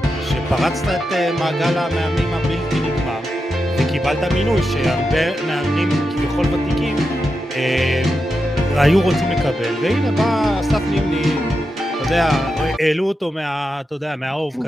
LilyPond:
<<
  \new Staff \with { instrumentName = "Electric slide guitar" } { \time 4/4 \key d \minor \tempo 4 = 112 r4. f''16 d''16 f''16 d''16 c''16 a'16 c''8 a'8~ | a'4. r4 c''4.~ | c''8 d''8 f''8 c''8 f'8 d'4.~ | d'4. r4 c''4.~ |
c''8 d''8 f''8 c''8 f'8 d'4.~ | d'4. r8 g''16 d''16 g''16 g''16 d''16 g''16 g''16 d''16 | }
  \new Staff \with { instrumentName = "Tonewheel organ" } { \time 4/4 \key d \minor <c' e' f' a'>4 r16 <c' e' f' a'>8. <c' e' f' a'>4.~ <c' e' f' a'>16 r16 | <c' e' f' c''>4 r16 <c' e' f' a'>8. <c' e' f' a'>4.~ <c' e' f' a'>16 r16 | <bes d' f' a'>4 r16 <bes d' f' a'>8. <bes d' f' a'>4.~ <bes d' f' a'>16 r16 | <c' e' f' a'>4 r16 <c' e' f' a'>8. <c' e' f' a'>4.~ <c' e' f' a'>16 r16 |
<bes d' f' a'>4 r16 <bes d' f' a'>8. <bes d' f' a'>4.~ <bes d' f' a'>16 r16 | <bes d' f' bes'>4 r16 <bes d' f' a'>8. <bes d' f' a'>4.~ <bes d' f' a'>16 r16 | }
  \new Staff \with { instrumentName = "Horn section" } { \time 4/4 \key d \minor <c' d' f'>8 r16 <c' d' f'>4 r4. r16 <c' d' f'>16 r16 | <c' d' f'>8 r16 <c' d' f'>4 r4. r16 <c' d' g'>16 r16 | <bes f' g'>8 r16 <bes f' g'>4 r4. r16 <bes f' g'>16 r16 | <c' d' f'>8 r16 <c' d' f'>4 r4. r16 <c' d' f'>16 r16 |
<bes f' g'>8 r16 <bes f' g'>4 r4. r16 <bes f' bes'>16 r16 | <bes f' g'>8 r16 <bes f' bes'>4 r4. r16 <bes f' g'>16 r16 | }
  \new Staff \with { instrumentName = "Clean electric guitar" } { \time 4/4 \key d \minor <d c' f' a'>16 r16 <d c' f' a'>16 r8 <d c' f' a'>16 <d c' f' a'>16 r4 r16 <d c' f' a'>16 r8 <c' f' a'>16 | r8 <d c' f' a'>16 r8 <d c' f' a'>16 <d c' f' a'>16 r4 r16 <d c' f' a'>16 r8 <c' f' a'>16 | <g d' f' bes'>16 r16 <g d' f' bes'>16 r8 <g d' f' bes'>16 <g d' f' bes'>16 r4 r16 <g d' f' bes'>16 r8 <d' f' bes'>16 | <d a c' f'>16 r16 <d a c' f'>16 r8 <d a c' f'>16 <d a c' f'>16 r4 r16 <d a c' f'>16 r8 <a c' f'>16 |
<g d' f' bes'>16 r16 <g d' f' bes'>16 r8 <g d' f' bes'>16 <g d' f' bes'>16 r4 r16 <g d' f' bes'>16 r8 <d' f' bes'>16 | r8 <g d' f' bes'>16 r8 <g d' f' bes'>16 <g d' f' bes'>16 r4 r16 <g d' f' bes'>16 r8 <d' f' bes'>16 | }
  \new Staff \with { instrumentName = "Fingered electric bass" } { \clef bass \time 4/4 \key d \minor d,2 r8 d4 f,8 | a,,2 r8 f,4 d,8 | g,,2 r8 g,4 bes,,8 | d,2 r8 f,4 a,,8 |
g,,2 r8 g,4 bes,,8 | d,2 r8 bes,,4 bes,,8 | }
  \new DrumStaff \with { instrumentName = "Drums" } \drummode { \time 4/4 <cymc bd>8 <bd cymr>8 <cymr sn>8 <bd cymr>8 cymr8 cymr8 <cymr sn>8 cymr8 | <bd cymr>8 <bd cymr>8 <cymr sn>8 <bd cymr>8 cymr8 cymr8 <cymr sn>8 cymr8 | <bd cymr>8 <bd cymr>8 <cymr sn>8 <bd cymr>8 cymr8 cymr8 <cymr sn>8 cymr8 | <bd cymr>8 <bd cymr>8 <cymr sn>8 <bd cymr>8 cymr16 sn16 cymr8 <cymr sn>8 cymr8 |
<bd cymr>8 <bd cymr>8 <cymr sn>8 <bd cymr>8 cymr8 cymr8 <cymr sn>8 cymr8 | <bd cymr>16 sn16 <bd cymr>8 <cymr sn>8 <bd cymr>8 cymr8 cymr8 <cymr sn>8 cymr8 | }
>>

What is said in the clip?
שפרצת את אה, מעגל המאמנים הבלתי נגמר, וקיבלת מינוי שהרבה מאמנים כביכול ותיקים אה, היו רוצים לקבל, והנה בא אסף נימני, אתה יודע, העלו אותו מה, אתה יודע, מהאוב mm.